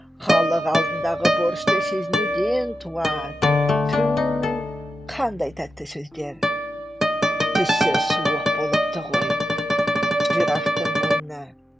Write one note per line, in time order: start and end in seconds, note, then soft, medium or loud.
0.29 0.81 D#5 medium
0.75 1.31 D5 medium
1.25 1.73 D#5 medium
1.67 2.13 D5 medium
2.13 3.11 D5 medium
3.05 3.49 D#5 medium
3.42 6.40 D3 soft
3.42 5.08 D5 medium
3.69 5.69 A3 soft
3.93 5.93 D4 soft
4.17 6.17 D#4 soft
4.43 6.41 A4 soft
6.43 7.07 D5 soft
7.01 7.28 D#5 medium
7.22 7.46 D5 medium
7.40 8.10 D#5 medium
7.55 7.80 G5 medium
7.69 8.95 A5 medium
7.81 7.94 G5 medium
7.94 9.29 G5 medium
8.10 8.31 D#5 medium
8.25 8.46 D5 medium
8.46 8.79 D5 medium
8.73 9.20 D#5 medium
9.14 9.21 D5 soft
9.21 9.30 D5 soft
9.30 9.40 D5 soft
9.40 9.49 D5 soft
9.50 9.58 D5 soft
9.58 9.70 D5 soft
9.70 9.78 D5 soft
9.79 9.87 D5 soft
9.87 9.95 D5 soft
9.95 10.02 D5 soft
10.03 10.10 D5 soft
10.11 10.20 D5 soft
10.20 10.30 D5 soft
10.30 10.40 D5 soft
10.40 10.47 D5 soft
10.48 10.55 D5 soft
10.55 10.66 D5 soft
10.66 10.76 D5 soft
10.76 10.85 D5 soft
10.85 10.95 D5 soft
10.95 11.03 D5 soft
11.03 11.10 D5 soft
11.10 11.20 D5 soft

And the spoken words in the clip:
халық алдындағы борышты сезінуден туады ту қандай тәтті сөздер түсі суық болыпты ғой жирафтың мойны